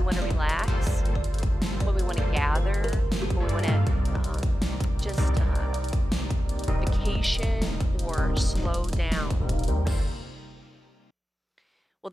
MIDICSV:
0, 0, Header, 1, 7, 480
1, 0, Start_track
1, 0, Key_signature, -2, "minor"
1, 0, Tempo, 375000
1, 1110, Time_signature, 4, 2, 24, 8
1, 14220, End_track
2, 0, Start_track
2, 0, Title_t, "Kalimba"
2, 0, Program_c, 0, 108
2, 277, Note_on_c, 0, 74, 86
2, 1020, Note_off_c, 0, 74, 0
2, 1111, Note_on_c, 0, 74, 99
2, 1313, Note_off_c, 0, 74, 0
2, 1478, Note_on_c, 0, 74, 84
2, 1675, Note_off_c, 0, 74, 0
2, 2310, Note_on_c, 0, 74, 89
2, 2578, Note_off_c, 0, 74, 0
2, 2790, Note_on_c, 0, 74, 90
2, 3058, Note_off_c, 0, 74, 0
2, 3271, Note_on_c, 0, 72, 87
2, 3472, Note_off_c, 0, 72, 0
2, 3636, Note_on_c, 0, 70, 90
2, 3901, Note_off_c, 0, 70, 0
2, 4117, Note_on_c, 0, 67, 92
2, 4859, Note_off_c, 0, 67, 0
2, 14220, End_track
3, 0, Start_track
3, 0, Title_t, "Supersaw synth"
3, 0, Program_c, 1, 81
3, 0, Note_on_c, 1, 55, 92
3, 0, Note_on_c, 1, 63, 87
3, 0, Note_on_c, 1, 65, 83
3, 0, Note_on_c, 1, 69, 87
3, 0, Note_on_c, 1, 72, 104
3, 842, Note_off_c, 1, 63, 0
3, 842, Note_off_c, 1, 65, 0
3, 843, Note_off_c, 1, 55, 0
3, 843, Note_off_c, 1, 69, 0
3, 843, Note_off_c, 1, 72, 0
3, 869, Note_on_c, 1, 55, 92
3, 869, Note_on_c, 1, 58, 86
3, 869, Note_on_c, 1, 65, 81
3, 869, Note_on_c, 1, 72, 101
3, 870, Note_on_c, 1, 69, 84
3, 1082, Note_off_c, 1, 55, 0
3, 1082, Note_off_c, 1, 58, 0
3, 1082, Note_off_c, 1, 65, 0
3, 1082, Note_off_c, 1, 72, 0
3, 1083, Note_off_c, 1, 69, 0
3, 1109, Note_on_c, 1, 58, 83
3, 1109, Note_on_c, 1, 65, 86
3, 1109, Note_on_c, 1, 69, 87
3, 1109, Note_on_c, 1, 72, 107
3, 2762, Note_off_c, 1, 58, 0
3, 2762, Note_off_c, 1, 65, 0
3, 2762, Note_off_c, 1, 69, 0
3, 2762, Note_off_c, 1, 72, 0
3, 2790, Note_on_c, 1, 55, 94
3, 2790, Note_on_c, 1, 58, 85
3, 2790, Note_on_c, 1, 65, 85
3, 2790, Note_on_c, 1, 69, 82
3, 2790, Note_on_c, 1, 72, 104
3, 3003, Note_off_c, 1, 55, 0
3, 3003, Note_off_c, 1, 58, 0
3, 3003, Note_off_c, 1, 65, 0
3, 3003, Note_off_c, 1, 69, 0
3, 3003, Note_off_c, 1, 72, 0
3, 3030, Note_on_c, 1, 55, 92
3, 3030, Note_on_c, 1, 58, 82
3, 3030, Note_on_c, 1, 65, 85
3, 3030, Note_on_c, 1, 69, 87
3, 3030, Note_on_c, 1, 72, 103
3, 4331, Note_off_c, 1, 55, 0
3, 4331, Note_off_c, 1, 58, 0
3, 4331, Note_off_c, 1, 65, 0
3, 4331, Note_off_c, 1, 69, 0
3, 4331, Note_off_c, 1, 72, 0
3, 4356, Note_on_c, 1, 55, 101
3, 4356, Note_on_c, 1, 58, 89
3, 4356, Note_on_c, 1, 65, 92
3, 4356, Note_on_c, 1, 69, 89
3, 4356, Note_on_c, 1, 74, 111
3, 4682, Note_off_c, 1, 58, 0
3, 4682, Note_off_c, 1, 65, 0
3, 4682, Note_off_c, 1, 69, 0
3, 4682, Note_off_c, 1, 74, 0
3, 4683, Note_off_c, 1, 55, 0
3, 4709, Note_on_c, 1, 55, 85
3, 4709, Note_on_c, 1, 58, 80
3, 4709, Note_on_c, 1, 65, 80
3, 4709, Note_on_c, 1, 69, 84
3, 4709, Note_on_c, 1, 77, 96
3, 4922, Note_off_c, 1, 55, 0
3, 4922, Note_off_c, 1, 58, 0
3, 4922, Note_off_c, 1, 65, 0
3, 4922, Note_off_c, 1, 69, 0
3, 4922, Note_off_c, 1, 77, 0
3, 4949, Note_on_c, 1, 55, 94
3, 4949, Note_on_c, 1, 60, 88
3, 4949, Note_on_c, 1, 63, 81
3, 4949, Note_on_c, 1, 70, 81
3, 4949, Note_on_c, 1, 74, 104
3, 6602, Note_off_c, 1, 55, 0
3, 6602, Note_off_c, 1, 60, 0
3, 6602, Note_off_c, 1, 63, 0
3, 6602, Note_off_c, 1, 70, 0
3, 6602, Note_off_c, 1, 74, 0
3, 6629, Note_on_c, 1, 60, 88
3, 6629, Note_on_c, 1, 63, 81
3, 6629, Note_on_c, 1, 70, 83
3, 6629, Note_on_c, 1, 74, 100
3, 6630, Note_on_c, 1, 55, 92
3, 6842, Note_off_c, 1, 60, 0
3, 6842, Note_off_c, 1, 63, 0
3, 6842, Note_off_c, 1, 70, 0
3, 6842, Note_off_c, 1, 74, 0
3, 6843, Note_off_c, 1, 55, 0
3, 6869, Note_on_c, 1, 55, 92
3, 6869, Note_on_c, 1, 60, 86
3, 6869, Note_on_c, 1, 63, 82
3, 6869, Note_on_c, 1, 70, 89
3, 6869, Note_on_c, 1, 74, 106
3, 8522, Note_off_c, 1, 55, 0
3, 8522, Note_off_c, 1, 60, 0
3, 8522, Note_off_c, 1, 63, 0
3, 8522, Note_off_c, 1, 70, 0
3, 8522, Note_off_c, 1, 74, 0
3, 8549, Note_on_c, 1, 55, 94
3, 8549, Note_on_c, 1, 60, 85
3, 8549, Note_on_c, 1, 63, 91
3, 8549, Note_on_c, 1, 70, 88
3, 8549, Note_on_c, 1, 75, 106
3, 8762, Note_off_c, 1, 55, 0
3, 8762, Note_off_c, 1, 63, 0
3, 8762, Note_off_c, 1, 70, 0
3, 8762, Note_off_c, 1, 75, 0
3, 8763, Note_off_c, 1, 60, 0
3, 8789, Note_on_c, 1, 55, 93
3, 8789, Note_on_c, 1, 60, 83
3, 8789, Note_on_c, 1, 63, 87
3, 8789, Note_on_c, 1, 70, 85
3, 8789, Note_on_c, 1, 75, 102
3, 10442, Note_off_c, 1, 55, 0
3, 10442, Note_off_c, 1, 60, 0
3, 10442, Note_off_c, 1, 63, 0
3, 10442, Note_off_c, 1, 70, 0
3, 10442, Note_off_c, 1, 75, 0
3, 10469, Note_on_c, 1, 55, 92
3, 10469, Note_on_c, 1, 60, 88
3, 10469, Note_on_c, 1, 63, 82
3, 10469, Note_on_c, 1, 70, 86
3, 10469, Note_on_c, 1, 75, 106
3, 10682, Note_off_c, 1, 55, 0
3, 10682, Note_off_c, 1, 60, 0
3, 10682, Note_off_c, 1, 63, 0
3, 10682, Note_off_c, 1, 70, 0
3, 10682, Note_off_c, 1, 75, 0
3, 10708, Note_on_c, 1, 60, 82
3, 10708, Note_on_c, 1, 63, 87
3, 10708, Note_on_c, 1, 70, 87
3, 10709, Note_on_c, 1, 55, 90
3, 10709, Note_on_c, 1, 75, 106
3, 12011, Note_off_c, 1, 55, 0
3, 12011, Note_off_c, 1, 60, 0
3, 12011, Note_off_c, 1, 63, 0
3, 12011, Note_off_c, 1, 70, 0
3, 12011, Note_off_c, 1, 75, 0
3, 12036, Note_on_c, 1, 77, 110
3, 12037, Note_on_c, 1, 55, 96
3, 12037, Note_on_c, 1, 60, 91
3, 12037, Note_on_c, 1, 63, 90
3, 12037, Note_on_c, 1, 70, 86
3, 12363, Note_off_c, 1, 55, 0
3, 12363, Note_off_c, 1, 60, 0
3, 12363, Note_off_c, 1, 63, 0
3, 12363, Note_off_c, 1, 70, 0
3, 12363, Note_off_c, 1, 77, 0
3, 12390, Note_on_c, 1, 55, 92
3, 12390, Note_on_c, 1, 60, 79
3, 12390, Note_on_c, 1, 63, 81
3, 12390, Note_on_c, 1, 70, 83
3, 12391, Note_on_c, 1, 79, 97
3, 12603, Note_off_c, 1, 55, 0
3, 12603, Note_off_c, 1, 60, 0
3, 12603, Note_off_c, 1, 63, 0
3, 12603, Note_off_c, 1, 70, 0
3, 12603, Note_off_c, 1, 79, 0
3, 12630, Note_on_c, 1, 55, 86
3, 12630, Note_on_c, 1, 58, 79
3, 12630, Note_on_c, 1, 65, 77
3, 12630, Note_on_c, 1, 69, 77
3, 12630, Note_on_c, 1, 72, 88
3, 12811, Note_off_c, 1, 55, 0
3, 12811, Note_off_c, 1, 58, 0
3, 12811, Note_off_c, 1, 65, 0
3, 12811, Note_off_c, 1, 69, 0
3, 12811, Note_off_c, 1, 72, 0
3, 14220, End_track
4, 0, Start_track
4, 0, Title_t, "Analog synth pad"
4, 0, Program_c, 2, 89
4, 0, Note_on_c, 2, 51, 82
4, 0, Note_on_c, 2, 60, 75
4, 0, Note_on_c, 2, 65, 76
4, 0, Note_on_c, 2, 67, 90
4, 0, Note_on_c, 2, 69, 72
4, 834, Note_off_c, 2, 51, 0
4, 834, Note_off_c, 2, 60, 0
4, 871, Note_on_c, 2, 48, 79
4, 871, Note_on_c, 2, 58, 77
4, 4899, Note_off_c, 2, 65, 0
4, 4899, Note_off_c, 2, 69, 0
4, 4950, Note_on_c, 2, 51, 74
4, 4950, Note_on_c, 2, 74, 75
4, 8514, Note_off_c, 2, 51, 0
4, 8514, Note_off_c, 2, 74, 0
4, 8550, Note_on_c, 2, 55, 75
4, 8551, Note_on_c, 2, 63, 73
4, 12579, Note_off_c, 2, 48, 0
4, 12579, Note_off_c, 2, 58, 0
4, 12579, Note_off_c, 2, 67, 0
4, 12589, Note_off_c, 2, 55, 0
4, 12589, Note_off_c, 2, 63, 0
4, 14220, End_track
5, 0, Start_track
5, 0, Title_t, "808-style bass"
5, 0, Program_c, 3, 38
5, 0, Note_on_c, 3, 29, 100
5, 847, Note_off_c, 3, 29, 0
5, 870, Note_on_c, 3, 31, 101
5, 1087, Note_off_c, 3, 31, 0
5, 1110, Note_on_c, 3, 31, 90
5, 2768, Note_off_c, 3, 31, 0
5, 2789, Note_on_c, 3, 31, 95
5, 3007, Note_off_c, 3, 31, 0
5, 3030, Note_on_c, 3, 31, 96
5, 4356, Note_on_c, 3, 43, 92
5, 4375, Note_off_c, 3, 31, 0
5, 4687, Note_off_c, 3, 43, 0
5, 4709, Note_on_c, 3, 43, 94
5, 4927, Note_off_c, 3, 43, 0
5, 4950, Note_on_c, 3, 36, 91
5, 6607, Note_off_c, 3, 36, 0
5, 6629, Note_on_c, 3, 36, 95
5, 6847, Note_off_c, 3, 36, 0
5, 6870, Note_on_c, 3, 36, 94
5, 8527, Note_off_c, 3, 36, 0
5, 8550, Note_on_c, 3, 27, 98
5, 8767, Note_off_c, 3, 27, 0
5, 8790, Note_on_c, 3, 27, 96
5, 10447, Note_off_c, 3, 27, 0
5, 10469, Note_on_c, 3, 27, 104
5, 10687, Note_off_c, 3, 27, 0
5, 10710, Note_on_c, 3, 27, 93
5, 12012, Note_off_c, 3, 27, 0
5, 12037, Note_on_c, 3, 27, 88
5, 12390, Note_on_c, 3, 39, 95
5, 12409, Note_off_c, 3, 27, 0
5, 12607, Note_off_c, 3, 39, 0
5, 12630, Note_on_c, 3, 31, 92
5, 12853, Note_off_c, 3, 31, 0
5, 14220, End_track
6, 0, Start_track
6, 0, Title_t, "Downlifter"
6, 0, Program_c, 4, 103
6, 0, Note_on_c, 4, 60, 71
6, 1110, Note_off_c, 4, 60, 0
6, 14220, End_track
7, 0, Start_track
7, 0, Title_t, "Drums"
7, 150, Note_on_c, 9, 38, 117
7, 150, Note_on_c, 9, 42, 74
7, 278, Note_off_c, 9, 38, 0
7, 278, Note_off_c, 9, 42, 0
7, 390, Note_on_c, 9, 36, 112
7, 390, Note_on_c, 9, 42, 63
7, 518, Note_off_c, 9, 36, 0
7, 518, Note_off_c, 9, 42, 0
7, 630, Note_on_c, 9, 42, 75
7, 757, Note_off_c, 9, 42, 0
7, 757, Note_on_c, 9, 42, 52
7, 814, Note_off_c, 9, 42, 0
7, 814, Note_on_c, 9, 42, 67
7, 871, Note_off_c, 9, 42, 0
7, 871, Note_on_c, 9, 42, 65
7, 999, Note_off_c, 9, 42, 0
7, 1110, Note_on_c, 9, 36, 127
7, 1110, Note_on_c, 9, 42, 73
7, 1238, Note_off_c, 9, 36, 0
7, 1238, Note_off_c, 9, 42, 0
7, 1350, Note_on_c, 9, 42, 65
7, 1477, Note_on_c, 9, 36, 67
7, 1478, Note_off_c, 9, 42, 0
7, 1590, Note_on_c, 9, 42, 79
7, 1605, Note_off_c, 9, 36, 0
7, 1716, Note_off_c, 9, 42, 0
7, 1716, Note_on_c, 9, 42, 47
7, 1773, Note_off_c, 9, 42, 0
7, 1773, Note_on_c, 9, 42, 63
7, 1830, Note_off_c, 9, 42, 0
7, 1830, Note_on_c, 9, 36, 108
7, 1830, Note_on_c, 9, 42, 61
7, 1958, Note_off_c, 9, 36, 0
7, 1958, Note_off_c, 9, 42, 0
7, 2070, Note_on_c, 9, 38, 120
7, 2070, Note_on_c, 9, 42, 71
7, 2198, Note_off_c, 9, 38, 0
7, 2198, Note_off_c, 9, 42, 0
7, 2309, Note_on_c, 9, 42, 57
7, 2310, Note_on_c, 9, 36, 118
7, 2437, Note_off_c, 9, 42, 0
7, 2438, Note_off_c, 9, 36, 0
7, 2549, Note_on_c, 9, 42, 78
7, 2676, Note_off_c, 9, 42, 0
7, 2676, Note_on_c, 9, 42, 51
7, 2733, Note_off_c, 9, 42, 0
7, 2733, Note_on_c, 9, 42, 61
7, 2789, Note_off_c, 9, 42, 0
7, 2789, Note_on_c, 9, 42, 62
7, 2917, Note_off_c, 9, 42, 0
7, 3029, Note_on_c, 9, 42, 77
7, 3030, Note_on_c, 9, 36, 126
7, 3157, Note_off_c, 9, 42, 0
7, 3158, Note_off_c, 9, 36, 0
7, 3269, Note_on_c, 9, 42, 67
7, 3397, Note_off_c, 9, 42, 0
7, 3509, Note_on_c, 9, 42, 78
7, 3636, Note_off_c, 9, 42, 0
7, 3636, Note_on_c, 9, 42, 47
7, 3693, Note_off_c, 9, 42, 0
7, 3693, Note_on_c, 9, 42, 61
7, 3750, Note_off_c, 9, 42, 0
7, 3750, Note_on_c, 9, 36, 109
7, 3750, Note_on_c, 9, 42, 62
7, 3878, Note_off_c, 9, 36, 0
7, 3878, Note_off_c, 9, 42, 0
7, 3990, Note_on_c, 9, 38, 115
7, 3990, Note_on_c, 9, 42, 70
7, 4118, Note_off_c, 9, 38, 0
7, 4118, Note_off_c, 9, 42, 0
7, 4229, Note_on_c, 9, 36, 109
7, 4230, Note_on_c, 9, 42, 58
7, 4357, Note_off_c, 9, 36, 0
7, 4358, Note_off_c, 9, 42, 0
7, 4470, Note_on_c, 9, 42, 75
7, 4596, Note_off_c, 9, 42, 0
7, 4596, Note_on_c, 9, 42, 50
7, 4653, Note_off_c, 9, 42, 0
7, 4653, Note_on_c, 9, 42, 65
7, 4710, Note_off_c, 9, 42, 0
7, 4710, Note_on_c, 9, 42, 63
7, 4838, Note_off_c, 9, 42, 0
7, 4949, Note_on_c, 9, 36, 115
7, 4949, Note_on_c, 9, 42, 76
7, 5077, Note_off_c, 9, 36, 0
7, 5077, Note_off_c, 9, 42, 0
7, 5189, Note_on_c, 9, 42, 63
7, 5316, Note_on_c, 9, 36, 65
7, 5317, Note_off_c, 9, 42, 0
7, 5430, Note_on_c, 9, 42, 75
7, 5444, Note_off_c, 9, 36, 0
7, 5557, Note_off_c, 9, 42, 0
7, 5557, Note_on_c, 9, 42, 49
7, 5613, Note_off_c, 9, 42, 0
7, 5613, Note_on_c, 9, 42, 60
7, 5670, Note_off_c, 9, 42, 0
7, 5670, Note_on_c, 9, 36, 112
7, 5670, Note_on_c, 9, 42, 63
7, 5798, Note_off_c, 9, 36, 0
7, 5798, Note_off_c, 9, 42, 0
7, 5910, Note_on_c, 9, 38, 110
7, 5910, Note_on_c, 9, 42, 70
7, 6038, Note_off_c, 9, 38, 0
7, 6038, Note_off_c, 9, 42, 0
7, 6150, Note_on_c, 9, 36, 108
7, 6150, Note_on_c, 9, 42, 63
7, 6278, Note_off_c, 9, 36, 0
7, 6278, Note_off_c, 9, 42, 0
7, 6390, Note_on_c, 9, 42, 77
7, 6518, Note_off_c, 9, 42, 0
7, 6518, Note_on_c, 9, 42, 49
7, 6574, Note_off_c, 9, 42, 0
7, 6574, Note_on_c, 9, 42, 63
7, 6630, Note_off_c, 9, 42, 0
7, 6630, Note_on_c, 9, 42, 62
7, 6758, Note_off_c, 9, 42, 0
7, 6870, Note_on_c, 9, 36, 119
7, 6870, Note_on_c, 9, 42, 75
7, 6998, Note_off_c, 9, 36, 0
7, 6998, Note_off_c, 9, 42, 0
7, 7110, Note_on_c, 9, 42, 67
7, 7238, Note_off_c, 9, 42, 0
7, 7350, Note_on_c, 9, 42, 77
7, 7477, Note_off_c, 9, 42, 0
7, 7477, Note_on_c, 9, 42, 49
7, 7533, Note_off_c, 9, 42, 0
7, 7533, Note_on_c, 9, 42, 65
7, 7590, Note_off_c, 9, 42, 0
7, 7590, Note_on_c, 9, 36, 109
7, 7590, Note_on_c, 9, 42, 64
7, 7718, Note_off_c, 9, 36, 0
7, 7718, Note_off_c, 9, 42, 0
7, 7831, Note_on_c, 9, 38, 108
7, 7831, Note_on_c, 9, 42, 75
7, 7959, Note_off_c, 9, 38, 0
7, 7959, Note_off_c, 9, 42, 0
7, 8070, Note_on_c, 9, 36, 103
7, 8071, Note_on_c, 9, 42, 59
7, 8198, Note_off_c, 9, 36, 0
7, 8199, Note_off_c, 9, 42, 0
7, 8310, Note_on_c, 9, 42, 78
7, 8438, Note_off_c, 9, 42, 0
7, 8438, Note_on_c, 9, 42, 53
7, 8494, Note_off_c, 9, 42, 0
7, 8494, Note_on_c, 9, 42, 63
7, 8551, Note_off_c, 9, 42, 0
7, 8551, Note_on_c, 9, 42, 65
7, 8679, Note_off_c, 9, 42, 0
7, 8790, Note_on_c, 9, 36, 115
7, 8790, Note_on_c, 9, 42, 82
7, 8918, Note_off_c, 9, 36, 0
7, 8918, Note_off_c, 9, 42, 0
7, 9030, Note_on_c, 9, 42, 71
7, 9157, Note_on_c, 9, 36, 58
7, 9158, Note_off_c, 9, 42, 0
7, 9270, Note_on_c, 9, 42, 84
7, 9285, Note_off_c, 9, 36, 0
7, 9397, Note_off_c, 9, 42, 0
7, 9397, Note_on_c, 9, 42, 50
7, 9454, Note_off_c, 9, 42, 0
7, 9454, Note_on_c, 9, 42, 68
7, 9510, Note_off_c, 9, 42, 0
7, 9510, Note_on_c, 9, 36, 107
7, 9510, Note_on_c, 9, 42, 65
7, 9638, Note_off_c, 9, 36, 0
7, 9638, Note_off_c, 9, 42, 0
7, 9750, Note_on_c, 9, 38, 108
7, 9750, Note_on_c, 9, 42, 81
7, 9878, Note_off_c, 9, 38, 0
7, 9878, Note_off_c, 9, 42, 0
7, 9990, Note_on_c, 9, 36, 106
7, 9991, Note_on_c, 9, 42, 62
7, 10118, Note_off_c, 9, 36, 0
7, 10119, Note_off_c, 9, 42, 0
7, 10230, Note_on_c, 9, 42, 77
7, 10356, Note_off_c, 9, 42, 0
7, 10356, Note_on_c, 9, 42, 51
7, 10413, Note_off_c, 9, 42, 0
7, 10413, Note_on_c, 9, 42, 69
7, 10470, Note_off_c, 9, 42, 0
7, 10470, Note_on_c, 9, 42, 66
7, 10598, Note_off_c, 9, 42, 0
7, 10710, Note_on_c, 9, 36, 119
7, 10710, Note_on_c, 9, 42, 87
7, 10838, Note_off_c, 9, 36, 0
7, 10838, Note_off_c, 9, 42, 0
7, 10950, Note_on_c, 9, 38, 36
7, 10950, Note_on_c, 9, 42, 73
7, 11077, Note_on_c, 9, 36, 60
7, 11078, Note_off_c, 9, 38, 0
7, 11078, Note_off_c, 9, 42, 0
7, 11190, Note_on_c, 9, 42, 80
7, 11205, Note_off_c, 9, 36, 0
7, 11317, Note_off_c, 9, 42, 0
7, 11317, Note_on_c, 9, 42, 54
7, 11374, Note_off_c, 9, 42, 0
7, 11374, Note_on_c, 9, 42, 69
7, 11430, Note_on_c, 9, 36, 105
7, 11431, Note_off_c, 9, 42, 0
7, 11431, Note_on_c, 9, 42, 72
7, 11558, Note_off_c, 9, 36, 0
7, 11559, Note_off_c, 9, 42, 0
7, 11671, Note_on_c, 9, 38, 112
7, 11671, Note_on_c, 9, 42, 80
7, 11799, Note_off_c, 9, 38, 0
7, 11799, Note_off_c, 9, 42, 0
7, 11910, Note_on_c, 9, 36, 102
7, 11911, Note_on_c, 9, 42, 68
7, 12038, Note_off_c, 9, 36, 0
7, 12039, Note_off_c, 9, 42, 0
7, 12150, Note_on_c, 9, 36, 57
7, 12151, Note_on_c, 9, 42, 84
7, 12277, Note_off_c, 9, 42, 0
7, 12277, Note_on_c, 9, 42, 55
7, 12278, Note_off_c, 9, 36, 0
7, 12334, Note_off_c, 9, 42, 0
7, 12334, Note_on_c, 9, 42, 71
7, 12390, Note_off_c, 9, 42, 0
7, 12390, Note_on_c, 9, 42, 68
7, 12518, Note_off_c, 9, 42, 0
7, 12630, Note_on_c, 9, 36, 115
7, 12630, Note_on_c, 9, 49, 89
7, 12758, Note_off_c, 9, 36, 0
7, 12758, Note_off_c, 9, 49, 0
7, 14220, End_track
0, 0, End_of_file